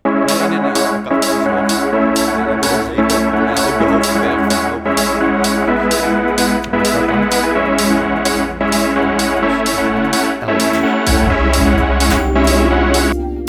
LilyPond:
<<
  \new Staff \with { instrumentName = "Supersaw synth" } { \time 4/4 \key cis \minor \tempo 4 = 128 <gis cis' e' cis'' e''>8. <gis cis' e' cis'' fis''>8. <gis cis' e' cis'' fis''>16 r8 <gis cis' e' cis'' e''>8. <gis cis' e' cis'' fis''>4 | <a cis' e' cis'' e''>8. <a cis' e' cis'' fis''>8. <a cis' e' cis'' fis''>16 r8 <a cis' e' cis'' e''>8. <a cis' e' cis'' fis''>4 | <gis cis' e' cis'' e''>8. <gis cis' e' cis'' fis''>8. <gis cis' e' cis'' fis''>16 r8 <gis cis' e' cis'' e''>8. <gis cis' e' cis'' fis''>4 | <gis b e' b' e''>8. <gis b e' b' fis''>8. <gis b e' b' fis''>16 r8 <gis b e' b' e''>8. <gis b e' b' fis''>8 <gis b e' b' fis''>16 <gis b e' b' gis''>16 |
<gis cis' e' cis'' e''>8. <gis cis' e' cis'' fis''>8. <gis cis' e' cis'' fis''>16 r8 <gis cis' e' cis'' e''>8. <gis cis' e' cis'' fis''>4 | <a cis' e' cis'' e''>8. <a cis' e' cis'' fis''>8. <a cis' e' cis'' fis''>16 r8 <a cis' e' cis'' e''>8. <a cis' e' cis'' fis''>4 | <gis cis' e' cis'' e''>8. <gis cis' e' cis'' fis''>8. <gis cis' e' cis'' fis''>16 r8 <gis cis' e' cis'' e''>8. <gis cis' e' cis'' fis''>4 | }
  \new DrumStaff \with { instrumentName = "Drums" } \drummode { \time 4/4 r8 hho8 r8 hho8 r8 hho8 r8 hho8 | r8 hho8 r8 hho8 r8 hho8 r8 hho8 | r8 hho8 r8 hho8 r8 hho8 r8 hho8 | r8 hho8 r8 hho8 r8 hho8 r8 hho8 |
r8 hho8 r8 hho8 r8 hho8 r8 hho8 | r8 hho8 r8 hho8 r8 hho8 r8 hho8 | r8 hho8 r8 hho8 r8 hho8 r8 hho8 | }
>>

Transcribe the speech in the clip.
Nee, nee, nee, Caucasus is hoger. Ja, je hogere zeker? toppen. Ja, ook de hoogste berg van Europa ligt in de Caucasus. Hey. Maar wat is dat dan? M- ehm, ja, Mount Elbrus. Mount Elbrus.